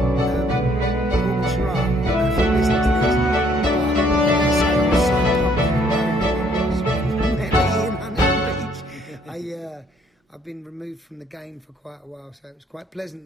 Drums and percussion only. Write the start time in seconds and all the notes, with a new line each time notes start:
0.03 taiko mid
0.18 taiko mid
0.34 taiko
0.50 taiko mid
0.65 taiko mid
1.13 taiko
1.59 taiko
1.74 taiko mid
1.90 taiko mid
2.06 taiko
2.22 taiko mid
2.38 taiko
2.54 taiko mid
2.70 taiko mid
2.86 taiko
3.01 taiko mid
3.17 taiko mid
3.64 taiko
4.11 taiko
4.27 taiko mid
4.43 taiko mid
4.59 taiko
4.76 taiko mid
4.92 taiko
5.08 taiko mid
5.24 taiko mid
5.40 taiko
5.57 taiko mid
5.73 taiko mid
6.21 taiko
6.70 taiko
6.87 taiko mid
7.04 taiko mid
7.20 taiko
7.37 taiko mid
7.53 taiko
8.18 taiko